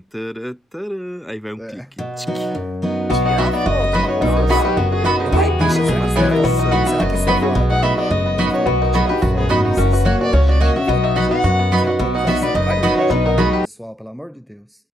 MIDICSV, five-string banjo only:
0, 0, Header, 1, 2, 480
1, 0, Start_track
1, 0, Key_signature, 5, "major"
1, 0, Tempo, 278035
1, 3429, Time_signature, 4, 2, 24, 8
1, 23574, End_track
2, 0, Start_track
2, 0, Title_t, "Five-string banjo"
2, 0, Program_c, 0, 105
2, 5360, Note_on_c, 0, 59, 69
2, 5623, Note_on_c, 0, 63, 54
2, 5841, Note_on_c, 0, 66, 67
2, 6094, Note_off_c, 0, 59, 0
2, 6101, Note_on_c, 0, 59, 72
2, 6276, Note_off_c, 0, 63, 0
2, 6297, Note_off_c, 0, 66, 0
2, 6318, Note_on_c, 0, 66, 71
2, 6560, Note_off_c, 0, 59, 0
2, 6567, Note_on_c, 0, 59, 45
2, 6788, Note_on_c, 0, 71, 53
2, 7008, Note_off_c, 0, 66, 0
2, 7055, Note_on_c, 0, 66, 51
2, 7263, Note_off_c, 0, 59, 0
2, 7270, Note_on_c, 0, 59, 65
2, 7534, Note_on_c, 0, 63, 60
2, 7713, Note_off_c, 0, 66, 0
2, 7763, Note_on_c, 0, 66, 66
2, 8018, Note_off_c, 0, 71, 0
2, 8025, Note_on_c, 0, 71, 57
2, 8193, Note_off_c, 0, 63, 0
2, 8227, Note_off_c, 0, 59, 0
2, 8234, Note_on_c, 0, 59, 67
2, 8452, Note_off_c, 0, 66, 0
2, 8499, Note_on_c, 0, 66, 49
2, 8706, Note_off_c, 0, 59, 0
2, 8713, Note_on_c, 0, 59, 71
2, 8976, Note_on_c, 0, 63, 57
2, 9156, Note_off_c, 0, 66, 0
2, 9194, Note_off_c, 0, 59, 0
2, 9198, Note_off_c, 0, 63, 0
2, 9201, Note_on_c, 0, 59, 76
2, 9681, Note_on_c, 0, 68, 68
2, 9932, Note_off_c, 0, 71, 0
2, 9939, Note_on_c, 0, 71, 61
2, 10145, Note_off_c, 0, 59, 0
2, 10152, Note_on_c, 0, 59, 72
2, 10371, Note_off_c, 0, 68, 0
2, 10413, Note_on_c, 0, 68, 47
2, 10624, Note_off_c, 0, 59, 0
2, 10631, Note_on_c, 0, 59, 68
2, 10889, Note_on_c, 0, 64, 59
2, 11073, Note_off_c, 0, 68, 0
2, 11105, Note_off_c, 0, 59, 0
2, 11112, Note_on_c, 0, 59, 76
2, 11114, Note_off_c, 0, 64, 0
2, 11380, Note_on_c, 0, 63, 62
2, 11595, Note_on_c, 0, 66, 62
2, 11843, Note_off_c, 0, 59, 0
2, 11850, Note_on_c, 0, 59, 73
2, 12072, Note_off_c, 0, 66, 0
2, 12079, Note_on_c, 0, 66, 59
2, 12332, Note_off_c, 0, 59, 0
2, 12339, Note_on_c, 0, 59, 52
2, 12356, Note_off_c, 0, 71, 0
2, 12559, Note_on_c, 0, 71, 53
2, 12818, Note_off_c, 0, 66, 0
2, 12825, Note_on_c, 0, 66, 55
2, 13034, Note_off_c, 0, 59, 0
2, 13041, Note_on_c, 0, 59, 74
2, 13293, Note_off_c, 0, 63, 0
2, 13300, Note_on_c, 0, 63, 57
2, 13506, Note_off_c, 0, 66, 0
2, 13513, Note_on_c, 0, 66, 58
2, 13730, Note_off_c, 0, 59, 0
2, 13779, Note_on_c, 0, 59, 76
2, 13955, Note_off_c, 0, 63, 0
2, 13993, Note_off_c, 0, 66, 0
2, 14000, Note_on_c, 0, 66, 60
2, 14241, Note_off_c, 0, 59, 0
2, 14261, Note_on_c, 0, 59, 52
2, 14475, Note_off_c, 0, 71, 0
2, 14482, Note_on_c, 0, 71, 55
2, 14733, Note_off_c, 0, 66, 0
2, 14740, Note_on_c, 0, 66, 50
2, 14915, Note_off_c, 0, 59, 0
2, 14953, Note_on_c, 0, 59, 69
2, 15169, Note_off_c, 0, 71, 0
2, 15223, Note_on_c, 0, 63, 61
2, 15434, Note_off_c, 0, 66, 0
2, 15441, Note_on_c, 0, 66, 63
2, 15644, Note_off_c, 0, 59, 0
2, 15696, Note_on_c, 0, 71, 58
2, 15875, Note_off_c, 0, 63, 0
2, 15910, Note_off_c, 0, 66, 0
2, 15917, Note_on_c, 0, 66, 66
2, 16186, Note_on_c, 0, 59, 53
2, 16351, Note_off_c, 0, 71, 0
2, 16406, Note_on_c, 0, 63, 57
2, 16652, Note_off_c, 0, 66, 0
2, 16659, Note_on_c, 0, 66, 54
2, 16836, Note_off_c, 0, 59, 0
2, 16880, Note_off_c, 0, 63, 0
2, 16885, Note_on_c, 0, 61, 76
2, 17146, Note_off_c, 0, 66, 0
2, 17146, Note_on_c, 0, 66, 62
2, 17365, Note_off_c, 0, 66, 0
2, 17365, Note_on_c, 0, 66, 60
2, 17568, Note_off_c, 0, 61, 0
2, 17619, Note_off_c, 0, 66, 0
2, 17626, Note_on_c, 0, 66, 65
2, 17843, Note_on_c, 0, 61, 71
2, 18099, Note_off_c, 0, 66, 0
2, 18106, Note_on_c, 0, 66, 56
2, 18313, Note_off_c, 0, 66, 0
2, 18320, Note_on_c, 0, 66, 51
2, 18526, Note_off_c, 0, 61, 0
2, 18574, Note_off_c, 0, 66, 0
2, 18581, Note_on_c, 0, 66, 55
2, 18788, Note_on_c, 0, 59, 71
2, 19053, Note_on_c, 0, 63, 63
2, 19265, Note_off_c, 0, 66, 0
2, 19272, Note_on_c, 0, 66, 67
2, 19478, Note_off_c, 0, 59, 0
2, 19529, Note_on_c, 0, 59, 67
2, 19706, Note_off_c, 0, 63, 0
2, 19730, Note_off_c, 0, 66, 0
2, 19751, Note_on_c, 0, 66, 71
2, 19992, Note_off_c, 0, 59, 0
2, 20013, Note_on_c, 0, 59, 54
2, 20233, Note_on_c, 0, 71, 56
2, 20438, Note_off_c, 0, 66, 0
2, 20491, Note_on_c, 0, 66, 51
2, 20665, Note_off_c, 0, 59, 0
2, 20708, Note_off_c, 0, 66, 0
2, 20709, Note_off_c, 0, 71, 0
2, 20711, Note_on_c, 0, 59, 72
2, 20972, Note_on_c, 0, 63, 61
2, 21193, Note_on_c, 0, 66, 66
2, 21449, Note_on_c, 0, 71, 58
2, 21623, Note_off_c, 0, 63, 0
2, 21669, Note_on_c, 0, 63, 66
2, 21877, Note_off_c, 0, 66, 0
2, 21919, Note_off_c, 0, 71, 0
2, 21926, Note_on_c, 0, 71, 55
2, 22138, Note_off_c, 0, 59, 0
2, 22145, Note_on_c, 0, 59, 62
2, 22355, Note_off_c, 0, 63, 0
2, 22404, Note_on_c, 0, 66, 60
2, 22608, Note_off_c, 0, 59, 0
2, 22615, Note_on_c, 0, 59, 72
2, 22887, Note_on_c, 0, 63, 67
2, 23057, Note_off_c, 0, 66, 0
2, 23101, Note_on_c, 0, 66, 68
2, 23355, Note_off_c, 0, 71, 0
2, 23362, Note_on_c, 0, 71, 59
2, 23539, Note_off_c, 0, 63, 0
2, 23574, Note_off_c, 0, 59, 0
2, 23574, Note_off_c, 0, 66, 0
2, 23574, Note_off_c, 0, 71, 0
2, 23574, End_track
0, 0, End_of_file